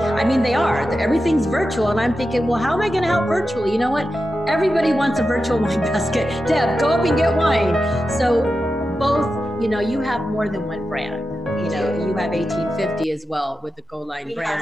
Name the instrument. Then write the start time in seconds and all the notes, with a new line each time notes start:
grand piano
Already playing: B2 G#3 G#4 B4 C#5 E5
0.03 G#3 G#4
0.17 G#3 C#5
0.36 G#3 G#4
0.52 G#3 G#4 B4
0.70 B2
0.88 D#2 A#4
1.07 A#3 G4
1.26 D#3
1.45 A#3 G4
1.63 A#3 G4
1.83 A#2
2.18 A#3 G4
2.36 D#3
2.55 A#3 G4
2.74 A#3 G4
2.92 A#2
3.09 G#2 C#5
3.27 G#3 G#4
3.44 G#3 B4
3.62 G#3 G#4
3.79 G#3 G#4
3.98 D#3
4.14 E5
4.32 G#3 G#4
4.48 G#3 D#5
4.68 G#3 G#4
4.83 G#3 G#4 C#5
5.01 D#3
5.16 D#2 D#5
5.34 A#3 G4
5.50 D#3
5.65 A#3 G4 C#5
5.82 A#3 G4 D#5
5.99 A#2
6.13 C#5
6.30 A#3 G4
6.45 D#3 B4
6.61 A#3 G4
6.77 A#3 G4 A#4
6.94 A#2
7.09 E2 B4
7.27 G#3 G#4
7.41 G#3 E5
7.59 G#3 G#4
7.74 G#3 G#4 D#5
7.92 B2
8.09 D#2 C#5
8.27 C#4 D#4
8.44 G3 A#4
8.62 C#4 D#4
8.80 C#4 D#4
8.99 A#2
9.10 A#4
9.15 G#2 G#4
9.35 B3 D#4
9.55 G#3
9.75 B3 D#4
9.95 B3 D#4
10.16 D#3
10.54 B3 D#4
10.72 G#3
10.90 B3 D#4
11.11 B3 D#4
11.31 D#3
11.46 G#2 C#5
11.65 B3 D#4
11.80 G#3 B4
12.00 B3 D#4
12.17 B3 D#4
12.33 D#3
12.50 E5
12.67 B3 D#4
12.82 G#3 D#5
12.99 B3 D#4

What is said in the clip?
I mean, they are. Everything's virtual. And I'm thinking, well, how am I going to help virtually? You know what? Everybody wants a virtual wine basket. Deb, go up and get wine. So, both, you know, you have more than one brand. You know, do. you have mm-hmm. 1850 as well with the Go Line we brand.